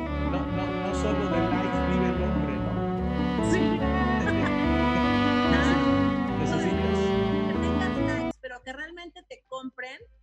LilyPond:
<<
  \new Staff \with { instrumentName = "Felt piano" } { \time 5/4 \key d \major \tempo 4 = 144 r8 d'4 fis'4 d'8 e'8 d'8 cis'8 b8 | r8 d'4 fis'4 d'8 e'8 d'8 cis'8 b8 | r8 d'4 e'4 d'8 e'8 d'8 cis'8 b8 | r8 e'4 g'4 d'8 e'8 d'8 cis'8 b8 | }
  \new Staff \with { instrumentName = "Cello" } { \time 5/4 \key d \major d'8 cis'8 d'4 cis'4 b8 b4. | a4 fis2. fis'4 | e'8 d'8 e'4 d'4 cis'8 cis'4. | b4 a2. e'4 | }
  \new Staff \with { instrumentName = "Viola" } { \time 5/4 \key d \major fis1~ fis4~ | fis2 b4 a4 a4 | b1~ b4 | g2. b4. r8 | }
  \new Staff \with { instrumentName = "Double bass" } { \clef bass \time 5/4 \key d \major d,4 a,,4 d,4 a,,4 d,4 | d,4 a,,4 d,4 a,,4 d,4 | g,,4 d,4 g,,4 d,4 g,,4 | a,,4 e,4 a,,4 e,4 a,,4 | }
>>